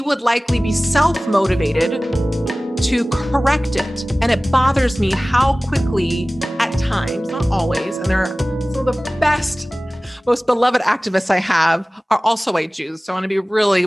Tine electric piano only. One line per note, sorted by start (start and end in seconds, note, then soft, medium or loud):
0.50 3.09 F#3 medium
0.50 1.12 G#3 medium
0.50 1.80 A3 soft
0.50 1.80 B3 soft
0.50 1.15 E4 medium
1.14 1.71 E4 medium
1.14 1.76 C#5 medium
1.74 1.80 A#4 medium
1.81 2.11 G#3 soft
1.81 2.11 A3 soft
1.81 2.11 B3 soft
1.81 1.97 E4 medium
1.81 1.95 B4 medium
2.13 2.45 C#4 medium
2.13 2.44 A4 medium
2.46 3.09 B3 medium
2.46 3.14 G#4 medium
3.12 3.75 G3 soft
3.12 3.75 A3 soft
3.12 3.78 D4 medium
3.12 3.75 D#4 medium
3.12 5.06 B4 medium
3.78 4.41 G3 soft
3.78 4.41 A3 soft
3.78 4.42 D4 soft
4.44 5.07 F#3 medium
4.44 5.07 G#3 soft
4.44 5.07 C#4 soft
5.10 5.56 F3 soft
5.10 5.56 A3 soft
5.10 5.57 A#3 soft
5.10 5.57 C4 medium
5.75 6.71 E3 medium
5.75 6.39 G#3 medium
5.75 6.71 A3 soft
5.75 6.71 B3 medium
5.75 6.42 E4 medium
6.41 7.05 E4 medium
6.41 7.10 C#5 medium
7.07 7.70 E4 medium
7.07 7.69 B4 medium
7.73 8.36 E4 medium
7.73 8.41 C#5 medium
8.39 9.02 G3 soft
8.39 9.03 A3 soft
8.39 8.96 D4 medium
8.39 9.03 D#4 medium
8.39 9.01 B4 medium
8.98 9.05 E5 medium
9.05 9.68 G3 medium
9.05 9.68 A3 soft
9.05 9.69 D4 medium
9.05 9.68 F4 medium
9.05 9.73 D5 medium
9.71 10.17 F#3 soft
9.71 10.18 G#3 soft
9.71 10.18 C#4 medium
9.71 10.67 G#4 medium
9.71 10.66 E5 medium
10.38 11.00 F3 soft
10.38 11.00 A3 soft
10.38 11.01 A#3 soft
10.38 11.01 C4 soft